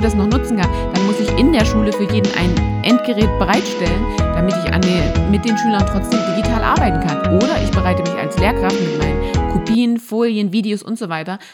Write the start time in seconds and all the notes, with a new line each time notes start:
Already playing: E3 G#3 B3 E4 G#4 B4
0.00 E2 G#4
0.31 B3, kick, closed hi-hat
0.63 F#1 G#3 B3 E4 B4, kick, closed hi-hat
0.95 B3 B4, snare, closed hi-hat
1.27 G1 G#3 B3 E4 G#4 B4, closed hi-hat
1.59 G#1 G#3 B3 D#4 B4 C#5, kick, closed hi-hat
1.92 D#4 B4, closed hi-hat
2.09 G#2
2.24 B3, snare, closed hi-hat
2.41 G#1
2.57 G#2 G#4, kick, closed hi-hat
2.89 B3 D#5, closed hi-hat
3.21 G#1 G#3 B3 D#4 B4, kick, closed hi-hat
3.53 B3 B4, snare, closed hi-hat
3.86 D#1 G#3 B3 D#4 G#4 B4, closed hi-hat
4.18 E1 E3 G#3 B3 E4 B4 D#5, kick, closed hi-hat
4.50 E4 E5, closed hi-hat
4.66 E2
4.83 B3, snare, closed hi-hat
4.98 E1
5.15 E2 G#4, kick, closed hi-hat
5.48 B3 G#5, closed hi-hat
5.79 F#1 G#3 B3 E4 B4 D#5, kick, closed hi-hat
6.12 B3 E5, snare, closed hi-hat
6.43 F1 G#3 B3 E4 G#4 B4, closed hi-hat
6.76 F#1 F#3 G#3 C#4 F#4 A#4 F#5, kick, closed hi-hat
7.09 C#4 D#5, closed hi-hat
7.24 F#2
7.41 A#3, snare, closed hi-hat
7.56 F#1
7.73 F#2 G#4 C#5, kick, closed hi-hat
8.05 A#3, closed hi-hat
8.37 F#1 G#3 C#4 F#4 A#4, kick, closed hi-hat
8.70 A#3 A#4, snare, closed hi-hat
9.01 D#1 G#3 C#4 F#4 G#4 C#5, closed hi-hat
9.34 E1 E3 G#3 B3 E4 G#4 B4, kick, closed hi-hat
9.67 E4, closed hi-hat